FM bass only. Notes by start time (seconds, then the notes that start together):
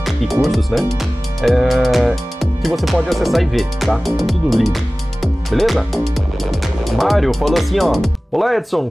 0.07 A#1
0.31 A#1
0.44 F1
0.77 G1
1.01 G1
1.48 A1
1.95 A1
2.41 G1
3.25 G1
3.35 G1
3.82 A#1
4.05 A#1
4.19 F1
4.52 G1
4.76 G1
5.23 A1
5.70 A1
5.93 A#1
7.00 G2
7.10 G1
7.57 A#1
7.80 A#1
7.94 F1